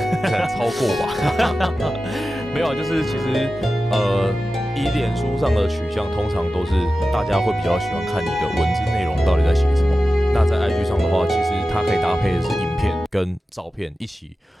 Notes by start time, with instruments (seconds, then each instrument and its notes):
Already playing: upright bass G#1, steel-string acoustic guitar G#2 B3 D#4 F#4, string section G#3 F#4 B4, cello F#4, nylon-string guitar F#5
0.26 steel-string acoustic guitar B3, nylon-string guitar F#5
0.55 steel-string acoustic guitar G#3
0.89 nylon-string guitar G#5
1.15 upright bass D#2, nylon-string guitar F#5
1.48 steel-string acoustic guitar B3 D#4 F#4
1.76 upright bass G#1, steel-string acoustic guitar G#2 B3 C#4 G#4, string section B3 C#4 E4, cello G#4, nylon-string guitar E5
2.09 steel-string acoustic guitar B3
2.39 steel-string acoustic guitar E3
3.00 upright bass G#1, steel-string acoustic guitar F#2
3.31 steel-string acoustic guitar G#2, nylon-string guitar D#5
3.59 upright bass A#1, steel-string acoustic guitar A#2 A#3 D4 G#4, string section G#3 A#3 D4, cello F4
3.63 nylon-string guitar F5
3.92 steel-string acoustic guitar A#3, nylon-string guitar F5
4.22 steel-string acoustic guitar F3
4.54 nylon-string guitar G5
4.83 upright bass A#1, nylon-string guitar F5
5.14 steel-string acoustic guitar A#3 D4 G#4
5.44 upright bass D#2, steel-string acoustic guitar D#3 D#4 G#4, string section D#3 A#3 G#4, cello G#4, nylon-string guitar D#5
5.77 steel-string acoustic guitar D#4
6.07 steel-string acoustic guitar G#3
6.66 upright bass D#2, steel-string acoustic guitar D#3 D#4 A#4, string section G4, cello A#4
6.84 upright bass D#2
6.99 upright bass C#2, steel-string acoustic guitar D#4, nylon-string guitar D#5
7.14 upright bass A#1
7.28 upright bass G#1, steel-string acoustic guitar G#2 B3 D#4, string section G#3 F#4 B4, cello B4
7.32 steel-string acoustic guitar F#4, nylon-string guitar F#5
7.64 nylon-string guitar F#5
7.91 steel-string acoustic guitar G#3
8.26 nylon-string guitar G#5
8.52 upright bass D#2, steel-string acoustic guitar A#2
8.57 nylon-string guitar F#5
8.84 steel-string acoustic guitar B2, nylon-string guitar F#5
9.12 upright bass C#2, string section C#3 B3, steel-string acoustic guitar C#3 B3, cello G#4
9.17 steel-string acoustic guitar C#4 F#4, nylon-string guitar E5
9.47 steel-string acoustic guitar B3
9.77 steel-string acoustic guitar F#3
10.35 upright bass D#2
10.68 steel-string acoustic guitar B3 C#4 F#4, nylon-string guitar D#5
10.96 upright bass E2, string section E3 G#4, steel-string acoustic guitar E3, cello G#4, nylon-string guitar E5
11.00 steel-string acoustic guitar G#4
11.29 steel-string acoustic guitar D#4, nylon-string guitar F#5
11.58 steel-string acoustic guitar B3
11.87 nylon-string guitar F#5
12.19 upright bass B1
12.44 nylon-string guitar A#5
12.50 steel-string acoustic guitar D#4 G#4, nylon-string guitar G#5
12.79 upright bass D#2, steel-string acoustic guitar D#3 B3, string section G#3 B3, cello D#4
12.84 steel-string acoustic guitar D#4 G#4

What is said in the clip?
可能超过吧。没有，就是其实呃，以脸书上的取向，通常都是大家会比较喜欢看你的文字内容到底在写什么。那在 IG 上的话，其实它可以搭配的是影片跟照片一起